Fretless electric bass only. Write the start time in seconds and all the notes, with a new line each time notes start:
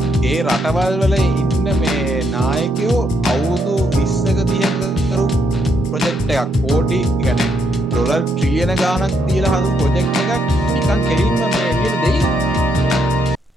Already playing: C2
0.15 A#1
0.51 muted fretless electric bass stroke
0.69 A#1
1.03 C#2
1.19 C2
1.72 C2
2.90 muted fretless electric bass stroke
3.10 A#1
3.26 D#2
3.79 B1
3.94 A#1
4.82 muted fretless electric bass stroke
4.97 C2
5.33 A#1
5.67 G#1
6.02 muted fretless electric bass stroke
6.19 G#1
6.55 B1
6.70 A#1
7.24 A#1
8.43 muted fretless electric bass stroke
8.62 G#1
8.96 C#2
9.12 D2
9.31 C#2
9.46 C2
10.34 muted fretless electric bass stroke
10.49 D2
10.85 C2
11.19 A#1
11.53 muted fretless electric bass stroke
11.71 A#1
12.07 C#2
12.22 C2
12.76 C2